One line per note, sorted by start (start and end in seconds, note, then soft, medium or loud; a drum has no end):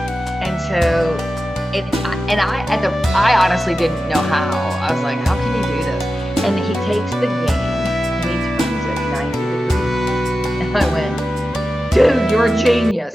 0.00 0.41 B1 medium
0.00 0.78 B1 medium
0.00 0.78 B2 medium
0.00 0.81 B3 medium
0.00 0.82 B3 medium
0.00 0.46 D4 medium
0.00 0.81 D4 medium
0.00 0.82 D4 medium
0.00 0.44 G4 medium
0.00 0.46 G4 medium
0.00 0.82 G4 medium
0.00 0.44 B4 medium
0.00 0.73 B4 medium
0.00 1.19 B4 medium
0.00 0.82 D5 medium
0.08 0.47 F#5 loud
0.08 ride medium
0.08 shaker soft
0.26 clap medium
0.26 shaker medium
0.44 0.79 D2 medium
0.44 0.81 D4 soft
0.44 0.81 G4 medium
0.44 0.82 B4 medium
0.44 1.93 D5 medium
0.44 0.82 E5 loud
0.44 ride medium
0.81 1.52 B1 medium
0.81 3.00 B1 medium
0.81 3.00 B2 medium
0.81 1.54 B3 medium
0.81 1.84 B3 medium
0.81 1.84 D4 medium
0.81 1.55 D4 medium
0.81 1.84 G4 medium
0.81 1.56 G4 medium
0.81 1.57 B4 medium
0.81 1.84 D5 medium
0.81 1.89 D5 loud
0.81 kick loud
0.81 clap loud
0.81 ride medium
0.81 shaker medium
1.00 shaker soft
1.19 2.67 G4 medium
1.19 ride medium
1.19 shaker soft
1.37 clap medium
1.37 shaker medium
1.55 1.90 B1 medium
1.55 1.93 B3 medium
1.55 3.04 D4 medium
1.55 1.92 D4 medium
1.55 1.92 G4 medium
1.55 1.91 B4 medium
1.55 ride medium
1.74 shaker soft
1.92 2.63 B1 medium
1.92 2.94 B3 medium
1.92 2.68 B3 medium
1.92 2.94 D4 medium
1.92 2.67 D4 medium
1.92 2.67 G4 medium
1.92 2.95 G4 medium
1.92 2.32 G4 medium
1.92 2.66 B4 medium
1.92 3.04 B4 medium
1.92 2.95 D5 medium
1.92 snare loud
1.92 clap medium
1.92 ride medium
1.92 shaker loud
2.12 clap soft
2.30 2.70 B4 loud
2.30 ride medium
2.49 clap medium
2.67 3.01 D2 medium
2.67 3.05 D4 medium
2.67 3.05 G4 medium
2.67 3.04 B4 medium
2.67 3.04 D5 medium
2.67 3.06 D5 loud
2.67 ride medium
3.03 4.11 B1 medium
3.03 3.41 B2 medium
3.03 7.44 D3 medium
3.03 3.41 F#3 medium
3.03 12.91 B3 medium
3.03 4.51 B3 loud
3.03 3.41 B3 medium
3.03 7.50 C#4 loud
3.03 7.44 F#4 medium
3.03 3.41 F#4 medium
3.03 3.40 C#5 loud
3.03 3.80 E5 loud
3.03 kick loud
3.03 clap medium
3.03 crash loud
3.03 shaker loud
3.41 3.77 B3 soft
3.41 3.79 F#4 medium
3.41 4.89 B4 medium
3.41 3.78 C#5 medium
3.41 ride medium
3.60 shaker medium
3.78 4.15 B3 medium
3.78 5.26 F#4 medium
3.78 4.14 F#4 medium
3.78 4.15 D5 loud
3.78 ride medium
3.97 shaker soft
4.15 4.85 F#2 loud
4.15 4.53 B2 medium
4.15 4.53 F#3 medium
4.15 4.51 B3 medium
4.15 4.52 F#4 medium
4.15 4.55 D5 loud
4.15 snare loud
4.15 clap medium
4.15 ride loud
4.15 shaker medium
4.52 4.89 B3 medium
4.52 5.99 B3 medium
4.52 4.89 F#4 medium
4.52 4.91 C#5 loud
4.52 4.88 C#5 medium
4.52 ride medium
4.52 shaker soft
4.71 clap soft
4.71 shaker medium
4.89 5.23 B2 medium
4.89 5.25 B3 medium
4.89 5.26 F#4 medium
4.89 5.26 B4 loud
4.89 5.26 C#5 medium
4.89 6.38 C#5 medium
4.89 ride medium
5.09 clap soft
5.26 6.33 B1 loud
5.26 5.63 B2 medium
5.26 5.63 F#3 medium
5.26 5.63 B3 medium
5.26 6.74 C#4 loud
5.26 5.62 F#4 medium
5.26 6.06 B4 loud
5.26 5.62 C#5 medium
5.26 kick loud
5.26 clap medium
5.26 ride medium
5.26 shaker medium
5.63 5.99 B3 soft
5.63 6.01 F#4 medium
5.63 7.11 B4 medium
5.63 6.00 C#5 medium
5.63 ride medium
5.82 shaker medium
6.00 6.37 B3 medium
6.00 7.49 B3 medium
6.00 6.37 F#4 medium
6.00 6.37 C#5 medium
6.00 ride medium
6.19 shaker soft
6.37 7.07 F#2 loud
6.37 6.75 B2 medium
6.37 6.75 F#3 medium
6.37 6.73 B3 medium
6.37 6.74 F#4 medium
6.37 6.72 A4 loud
6.37 6.75 C#5 medium
6.37 snare loud
6.37 clap loud
6.37 ride medium
6.37 shaker loud
6.74 7.11 B3 medium
6.74 7.49 F#4 medium
6.74 7.10 F#4 medium
6.74 7.14 B4 medium
6.74 7.12 C#5 medium
6.74 ride medium
6.74 shaker soft
6.93 clap soft
6.93 shaker medium
7.11 7.45 B2 loud
7.11 7.47 B3 medium
7.11 7.49 F#4 medium
7.11 7.49 B4 medium
7.11 7.51 D5 loud
7.11 ride medium
7.30 clap soft
7.48 8.55 B1 loud
7.48 11.88 D3 loud
7.48 12.91 G3 loud
7.48 7.85 B3 medium
7.48 7.85 D4 medium
7.48 8.22 D4 loud
7.48 9.34 E4 loud
7.48 7.85 G4 medium
7.48 7.84 B4 medium
7.48 8.25 E5 loud
7.48 kick loud
7.48 clap loud
7.48 ride medium
7.48 shaker loud
7.85 8.21 D4 soft
7.85 8.22 G4 medium
7.85 9.34 G4 medium
7.85 8.22 B4 medium
7.85 ride medium
8.04 shaker medium
8.22 8.59 B3 medium
8.22 8.59 D4 medium
8.22 8.96 D4 medium
8.22 8.59 G4 medium
8.22 8.58 B4 medium
8.22 8.61 D5 loud
8.22 ride medium
8.41 shaker soft
8.59 9.29 D2 loud
8.59 8.95 B3 medium
8.59 8.96 D4 medium
8.59 8.96 G4 medium
8.59 8.96 B4 medium
8.59 9.35 B4 loud
8.59 10.08 B4 medium
8.59 snare loud
8.59 clap medium
8.59 ride medium
8.59 shaker loud
8.96 9.33 B3 medium
8.96 9.69 D4 medium
8.96 9.34 D4 medium
8.96 9.34 G4 medium
8.96 9.32 B4 medium
8.96 ride medium
8.96 shaker soft
9.15 clap soft
9.15 shaker medium
9.33 9.67 B2 loud
9.33 9.69 D4 medium
9.33 11.55 F#4 loud
9.33 9.70 A4 medium
9.33 9.70 B4 medium
9.33 10.82 D5 medium
9.33 ride medium
9.52 clap soft
9.70 10.77 B1 loud
9.70 10.07 B3 medium
9.70 10.07 D4 medium
9.70 10.44 D4 medium
9.70 10.51 B4 loud
9.70 10.06 B4 medium
9.70 kick loud
9.70 clap medium
9.70 ride medium
9.70 shaker loud
10.07 11.56 G3 medium
10.07 10.44 D4 soft
10.07 10.44 B4 medium
10.07 clap soft
10.07 ride medium
10.26 shaker medium
10.44 10.80 B3 medium
10.44 10.80 D4 medium
10.44 11.17 D4 medium
10.44 10.79 B4 medium
10.44 clap soft
10.44 ride medium
10.44 shaker soft
10.63 clap soft
10.80 11.51 D2 loud
10.80 11.16 B3 medium
10.80 11.17 D4 medium
10.80 11.20 G4 loud
10.80 11.18 B4 medium
10.80 11.93 B4 medium
10.80 kick medium
10.80 snare loud
10.80 clap medium
10.80 ride medium
10.80 shaker loud
11.18 11.55 B3 medium
11.18 11.55 D4 medium
11.18 11.92 D4 medium
11.18 11.56 B4 loud
11.18 11.53 B4 medium
11.18 ride medium
11.18 shaker soft
11.37 shaker medium
11.54 11.89 D2 medium
11.54 11.92 D4 soft
11.54 11.92 G4 medium
11.54 11.92 B4 medium
11.54 11.94 D5 loud
11.54 11.93 D5 medium
11.54 clap soft
11.54 ride medium
11.91 12.91 E2 medium
11.91 12.91 E2 loud
11.91 12.29 E3 medium
11.91 12.91 E3 medium
11.91 12.91 G3 medium
11.91 12.91 B3 medium
11.91 12.29 B3 medium
11.91 12.91 E4 medium
11.91 12.65 E4 medium
11.91 12.62 E4 loud
11.91 12.29 E4 medium
11.91 12.28 G4 medium
11.91 12.91 B4 medium
11.91 12.27 B4 medium
11.91 12.91 E5 medium
11.91 12.68 E5 loud
11.91 kick loud
11.91 clap medium
11.91 ride medium
11.91 shaker loud
12.28 12.91 G3 medium
12.28 12.65 E4 medium
12.28 12.66 G4 soft
12.28 12.66 B4 medium
12.28 ride medium
12.47 shaker medium
12.65 12.91 B3 medium
12.65 12.91 E4 medium
12.65 12.91 F#4 loud
12.65 12.91 B4 medium
12.65 12.91 D5 loud
12.65 ride medium
12.84 shaker soft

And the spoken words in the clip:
And so and I, and I at the I honestly didn't know how. I was like, how can he do this? And he takes the game and he turns it 90 degrees. And I went, dude, you're a genius.